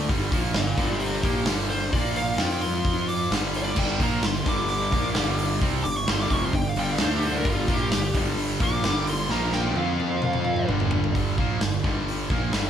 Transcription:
0.09 G1 G2 D3 G3, kick, open hi-hat
0.31 A#1 A#2 F3 A#3, kick, open hi-hat
0.54 G1 G2 D3 D5 F5, snare, open hi-hat
0.77 G1 G2 D3 G3 F4 D5, kick, open hi-hat
1.00 G4 C5, open hi-hat
1.22 A#1 A#2 F3 A#3 G4, kick, open hi-hat
1.46 G1 G2 D3 G3, snare, open hi-hat
1.69 C5, open hi-hat
1.92 A#1 A#2 F3 A#3 D5, kick, open hi-hat
2.16 F5, open hi-hat
2.37 F2 F3 C4 F4 G5, snare, open hi-hat
2.61 C6, open hi-hat
2.85 kick, open hi-hat
3.09 D6, open hi-hat
3.31 G1 G2 D3 G3, snare, open hi-hat
3.54 D5, open hi-hat
3.75 G1 G2 D3 G3 G5, kick, crash
3.99 A#1 A#2 F3 A#3 A#5, kick, open hi-hat
4.22 G1 G2 D3 C6, snare, open hi-hat
4.45 G1 G2 D3 G3 D6, kick, open hi-hat
4.68 D6, open hi-hat
4.91 A#1 A#2 F3 A#3, kick, open hi-hat
5.15 G1 G2 D3 G3, snare, open hi-hat
5.39 open hi-hat
5.61 C2 C3 G3 C4, kick, open hi-hat
5.84 G1 G2 D3 D6, open hi-hat
5.97 C#6
6.08 G1 G2 D3 G3 C6, snare, open hi-hat
6.21 D6
6.30 F1 F2 C3 F3 C#6, kick, open hi-hat
6.45 C6
6.53 G1 G2 D3 G5, kick, open hi-hat
6.69 F5
6.76 G1 G2 D3 G3 G5, open hi-hat
6.92 F5
6.98 D2 D3 A3 D4, snare, open hi-hat
7.03 C5
7.16 G4
7.22 C5, open hi-hat
7.38 A#4
7.45 G1 G2 D3 G3, kick, open hi-hat
7.50 F4
7.68 A#1 A#2 F3 A#3, kick, open hi-hat
7.73 G4
7.91 G1 G2 D3, snare, open hi-hat
8.14 G1 G2 D3 G3, kick, open hi-hat
8.38 open hi-hat
8.60 A#1 A#2 F3 A#3 D6, kick, open hi-hat
8.83 G1 G2 D3 G3, snare, open hi-hat
9.07 C6, open hi-hat
9.29 A#1 A#2 F3 A#3 A#5, snare
9.52 G5, snare
9.75 F2 F3 C4 F4 F5, high tom
10.00 high tom
10.22 mid tom
10.33 mid tom
10.45 mid tom
10.56 mid tom
10.69 G1 G2 D3 G3, mid tom
10.80 floor tom
10.91 floor tom
11.04 floor tom
11.14 G1 G2 D3 G3, kick, open hi-hat
11.37 A#1 A#2 F3 A#3, kick
11.60 G1 G2 D3, snare, open hi-hat
11.84 G1 G2 D3 G3, kick
12.08 open hi-hat
12.30 A#1 A#2 F3 A#3, kick
12.53 G1 G2 D3 G3, snare, open hi-hat

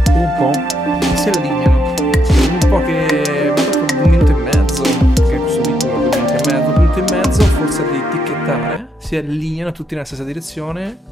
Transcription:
Already playing: D4 A5
0.06 F3 D4 F5, kick, closed hi-hat
0.24 C4
0.34 G4
0.38 D4
0.54 C4, closed hi-hat
0.70 D5, closed hi-hat
0.86 D4
1.02 snare
1.18 D4, closed hi-hat
1.34 C5, closed hi-hat
1.50 D4
1.66 C4, kick
1.98 D4 A4, closed hi-hat
2.14 kick, closed hi-hat, percussion blips
2.29 D4, kick, snare
2.32 snare
2.34 snare
2.37 snare
2.39 snare
2.41 snare
2.43 snare
2.61 D4 C5, kick, closed hi-hat
2.77 C4
3.09 D4, closed hi-hat, percussion blips
3.25 D5, closed hi-hat
3.41 D4
3.57 snare
3.73 D4, closed hi-hat
3.89 C4 C5, closed hi-hat, percussion blips
4.05 kick
4.21 D4 A4, kick
4.53 D4, kick, closed hi-hat
4.69 closed hi-hat
4.77 closed hi-hat
4.85 D4, snare, closed hi-hat
4.93 closed hi-hat
5.01 C4, kick
5.17 D#3 A#4, kick, closed hi-hat
5.32 A#3 D4
5.65 D4, closed hi-hat
5.81 C5, closed hi-hat
5.87 F4
5.96 D4
6.12 C4 D5, snare
6.29 closed hi-hat
6.39 closed hi-hat
6.44 D4 D#5, closed hi-hat
6.50 closed hi-hat
6.76 D4, kick
7.08 D4, closed hi-hat
7.24 C4, kick, closed hi-hat, percussion blips
7.35 kick
7.40 kick, snare
7.46 kick
7.56 D4

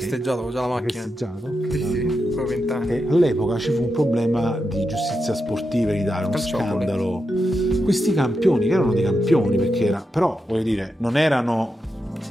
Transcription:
Already playing: B2 A#3 D#4
0.00 F#4
0.07 F#4
0.14 F#4
0.22 F#4
0.30 F#4
0.38 F#4
0.46 F#4
0.53 F#4
0.62 F#4
0.69 F#4
0.77 F#4
0.84 F#4
0.92 F#4
0.99 F#4
1.46 D#3 F#4
1.53 F#4
1.61 F#4
1.67 F#4
1.74 F#4
1.82 A#3 F#4
1.89 F#4
1.97 F#4
2.04 F#4
2.11 F#4
2.19 D#4 G#4
2.26 G#4
2.34 G#4
2.41 G#4
2.49 G#4
2.55 A#3 G#4
2.63 G#4
2.71 G#4
2.78 G#4
2.92 D#3 F#4
3.00 F#4
3.07 F#4
3.15 F#4
3.21 F#4
3.29 D#4 F#4
3.35 F#4
3.43 F#4
3.49 F#4
3.56 F#4
3.64 A#3 A#4
3.84 B4
4.01 D#4 C#5
4.20 A#4
4.36 D#3 B4
4.74 D#4 C#5
4.93 F5
5.11 A#3 D#5
5.18 D#5
5.26 D#5
5.33 D#5
5.41 D#5
5.47 D#4 D#5
5.56 D#5
5.63 D#5
5.71 D#5
5.79 D#5
5.84 D#3 D#5
5.92 D#5
6.00 D#5
6.08 D#5
6.16 D#5
6.21 A#3 D#5
6.31 D#5
6.38 D#5
6.45 D#5
6.52 D#5
6.57 D#4 D#5
6.67 D#5
6.74 D#5
6.81 D#5
6.93 A#3
7.29 F#3 F#4
7.36 F#4
7.45 F#4
7.52 F#4
7.59 F#4
7.64 A#3 F#4
7.75 F#4
7.82 F#4
7.90 F#4
8.00 D#4 G#4
8.37 A#3 A#4
8.56 G#4
8.72 B2 F#4
8.92 A#4
9.09 F#3 G#4
9.27 A#4
9.44 A#3 B4
9.51 B4
9.59 B4
9.66 B4
9.73 B4
9.79 F#3 B4
9.87 B4

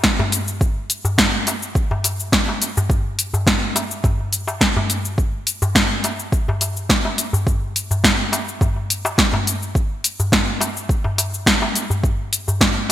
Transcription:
0.04 kick, snare, cabasa
0.19 darbuka tek, darbuka dum
0.32 closed hi-hat, cabasa
0.48 cabasa
0.61 kick, cabasa
0.90 closed hi-hat, cabasa
1.05 darbuka dum, cabasa
1.18 kick, snare, cabasa
1.47 closed hi-hat, darbuka tek, cabasa
1.62 cabasa
1.75 kick, cabasa
1.91 darbuka tek, darbuka dum
2.04 closed hi-hat, darbuka ka, cabasa
2.20 cabasa
2.32 kick, snare, cabasa
2.48 darbuka ka, darbuka tek
2.62 closed hi-hat, darbuka tek, cabasa
2.77 darbuka dum, cabasa
2.90 kick, cabasa
3.19 closed hi-hat, cabasa
3.34 darbuka ka, darbuka dum, cabasa
3.47 kick, snare, cabasa
3.76 closed hi-hat, darbuka tek, cabasa
3.91 cabasa
4.04 kick, darbuka ka, darbuka dum, cabasa
4.20 darbuka ka
4.33 closed hi-hat, cabasa
4.48 darbuka tek, cabasa
4.61 kick, snare, cabasa
4.76 darbuka tek, darbuka dum
4.90 closed hi-hat, cabasa
5.05 cabasa
5.18 kick, cabasa
5.47 closed hi-hat, cabasa
5.62 darbuka dum, cabasa
5.75 kick, snare, cabasa
6.04 closed hi-hat, darbuka tek, cabasa
6.19 cabasa
6.32 kick, cabasa
6.48 darbuka tek, darbuka dum
6.61 closed hi-hat, darbuka ka, cabasa
6.77 cabasa
6.89 kick, snare, cabasa
7.05 darbuka ka, darbuka tek
7.18 closed hi-hat, darbuka tek, cabasa
7.33 darbuka dum, cabasa
7.47 kick, cabasa
7.76 closed hi-hat, cabasa
7.91 darbuka ka, darbuka dum, cabasa
8.04 kick, snare, cabasa
8.33 closed hi-hat, darbuka tek, cabasa
8.48 cabasa
8.61 kick, darbuka ka, darbuka dum, cabasa
8.76 darbuka ka
8.90 closed hi-hat, cabasa
9.05 darbuka tek, cabasa
9.18 kick, snare, cabasa
9.33 darbuka tek, darbuka dum
9.47 closed hi-hat, cabasa
9.63 cabasa
9.75 kick, cabasa
10.04 closed hi-hat, cabasa
10.20 darbuka dum, cabasa
10.32 kick, snare, cabasa
10.61 closed hi-hat, darbuka tek, cabasa
10.77 cabasa
10.89 kick, cabasa
11.04 darbuka tek, darbuka dum
11.18 closed hi-hat, darbuka ka, cabasa
11.34 cabasa
11.46 kick, snare, cabasa
11.62 darbuka ka, darbuka tek
11.75 closed hi-hat, darbuka tek, cabasa
11.90 darbuka dum, cabasa
12.04 kick, cabasa
12.33 closed hi-hat, cabasa
12.48 darbuka ka, darbuka dum, cabasa
12.61 kick, snare, cabasa

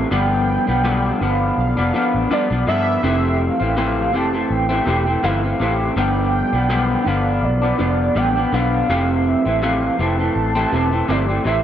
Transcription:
Already playing: C3 E3 A3 C4
0.10 G1 G2 D3 F3 B3 D4 G5
0.67 B1 F3 B3 D4
0.84 G2 D3 F3 B3 D4
1.20 G1 D3 F3 B3 D4 F5
1.58 B1 F5
1.77 F1 F3 B3 D4
1.93 D3 F3 B3 D4
2.14 A1
2.30 G2 D3 F3 B3 D4 D5, muted fingered electric bass stroke
2.50 B1 F3 B3 D4
2.67 G2 D3 F3 B3 D4 E5
3.03 F1 F2 C3 E3 A3 C4
3.42 F5
3.60 A1 E3 A3 C4
3.76 F2 C3 E3 A3 C4
4.13 F1 C3 E3 A3 C4 A5
4.33 E3 A3 C4
4.50 A1 G5
4.69 E3 A3 C4
4.86 E1 C3 E3 A3 C4
5.06 E3 A3 C4
5.23 G1 F2 C3 E3 A3 C4 F5
5.43 E3 A3 C4
5.60 A1 C3 E3 A3 C4
5.96 G1 G2 D3 F3 B3 D4 G5
6.53 B1 F3 B3 D4
6.69 G2 D3 F3 B3 D4
7.05 G1 D3 F3 B3 D4 F5
7.43 B1 D5
7.62 F3 B3 D4
7.78 F1 D3 F3 B3 D4
8.15 A1 G2 D3 F3 B3 D4 G5
8.36 F3 B3 D4
8.52 B1 D3 F3 B3 D4 F5
8.89 F1 F2 C3 E3 A3 C4
9.27 E5
9.45 A1 E3 A3 C4
9.62 F2 C3 E3 A3 C4 F5
9.99 F1 C3 E3 A3 C4 A5
10.19 E3 A3 C4
10.36 A1
10.55 E3 A3 C4
10.72 E1 C3 E3 A3 C4
10.91 E3 A3 C4
11.08 G1 F2 C3 E3 A3 C4 D5
11.28 E3 A3 C4
11.45 A1 C3 E3 A3 C4 E5

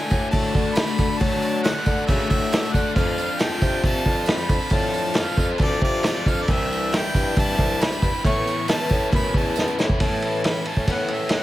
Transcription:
Already playing: D3 A3 D4 A4 D5 F#5 G#5 D6
0.10 A2 A3 D4 F#4, kick, tambourine
0.22 tambourine
0.31 A2 D3 A3 D4 F#4 A4 A5, kick, crash
0.43 tambourine
0.55 D3 F#4, kick
0.65 tambourine
0.75 D3 A3 D4 B5, snare, tambourine, crash
0.80 F#4
0.87 tambourine
0.98 D3 A4, kick, tambourine
1.09 tambourine
1.19 D3 F#3 A3 D4 F#4 A5, kick, tambourine, crash
1.32 tambourine
1.42 D4, tambourine
1.55 tambourine
1.63 D3 A3 D4 A4 F#5, snare, tambourine, crash
1.68 F#4
1.75 tambourine
1.86 D3 A3 D4 F#4, kick, tambourine
1.98 tambourine
2.07 C#3 D3 A3 D4 A4 E5, kick, tambourine, crash
2.11 F#4
2.19 tambourine
2.30 A2 F#4 E5, kick, tambourine
2.42 tambourine
2.52 D3 A3 D4 F#4, snare, tambourine, crash
2.63 tambourine
2.73 D3 A4 F#5, kick, tambourine
2.95 F2 F3 C4 D4 C5 F5 A5, kick, tambourine, crash
2.99 A4
3.07 tambourine
3.18 C4, tambourine
3.29 tambourine
3.39 F3 C4 D4 A4 G5, snare, tambourine, crash
3.62 C3 F4, kick, tambourine
3.73 tambourine
3.83 C3 F3 C4 D4 A4 A5, kick, crash
3.94 tambourine
4.06 F2 F4, kick
4.16 tambourine
4.26 F3 C4 D4 B5, snare, tambourine, crash
4.30 A4
4.38 tambourine
4.49 F2 C4 D4 A4, kick, tambourine
4.60 tambourine
4.70 A2 F3 C4 D4 A4, kick, tambourine, crash
4.74 A5
4.82 tambourine
4.94 C4, tambourine
5.06 tambourine
5.14 F3 C4 D4 F5, snare, tambourine, crash
5.18 A4
5.36 F2 C4 D4 F4 A4, kick, tambourine
5.51 tambourine
5.58 D2 F3 C4 D5, kick, crash
5.62 D4 A4
5.73 tambourine
5.81 C3 F4 D5, kick
5.95 tambourine
6.03 F3 C4, snare, tambourine, crash
6.07 D4 A4
6.26 F2 D4 A4 F5, kick, tambourine
6.30 C4
6.40 D5, tambourine
6.48 C2 C3 E3 G3 D4 E4 C5 E5 G5, kick, tambourine, crash
6.52 E5
6.63 tambourine
6.70 G3, tambourine
6.83 tambourine
6.92 E3 G3 D4 E4, snare, tambourine, crash
6.96 G5
7.14 G2 D4, kick, tambourine
7.27 tambourine
7.36 G2 C3 E3 G3 D4 E4 A5, kick, crash
7.48 tambourine
7.58 C2 D4, kick
7.70 tambourine
7.80 E3 G3 D4 E4 B5, snare, tambourine, crash
7.93 tambourine
8.02 G2 G3 D4 E4, kick, tambourine
8.14 tambourine
8.21 A2 B4 E5 A5 C#6, kick, tambourine, crash
8.26 E3 B3 C#4 E4 C#6
8.36 tambourine
8.45 B3, tambourine
8.59 tambourine
8.68 E3 B3 C#4 E4 A5, snare, tambourine, crash
8.89 A2 B3 C#4 E4, kick, tambourine
9.00 tambourine
9.11 F#2 A2 E3 B3 C#4 E4, kick, tambourine, crash
9.15 B5
9.24 tambourine
9.34 E2 C#4 A5, kick, tambourine
9.46 tambourine
9.56 E3 B3 C#4, snare, tambourine
9.60 E4
9.68 tambourine
9.78 A2 B3 C#4 E4, snare, tambourine
9.89 kick, tambourine
9.97 A2 B4 E5 A5 C#6, kick, ride
10.02 E3 B3 C#4 E4
10.22 E3, ride
10.44 E3 B3 C#4 E4 B5, snare, ride
10.66 B3 C#4 E4 A5, ride
10.77 A2, kick
10.88 A2 E3 B3 C#4 E4, kick, ride
10.92 F#5
11.08 C#4 E4, ride
11.13 B3 E5
11.29 E3, snare, ride
11.35 F#5

